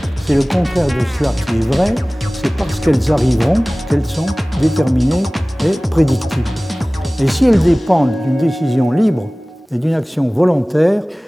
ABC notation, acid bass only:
X:1
M:4/4
L:1/16
Q:"Swing 16ths" 1/4=124
K:Ebm
V:1 name="Acid bass" clef=bass
E,, F,, E,, z A,, z2 E,, F,, E,, z A,, z2 E,, F,, | E,, z A,, z2 E,, F,, E,, z A,, z2 E,, F,, E,, z | A,, z2 E,, F,, E,, z A,, z2 E,, F,, E,, z A,, z | z E,, F,, E,, z A,, z2 E,, F,, E,, z E, z E,,2 |
z16 |]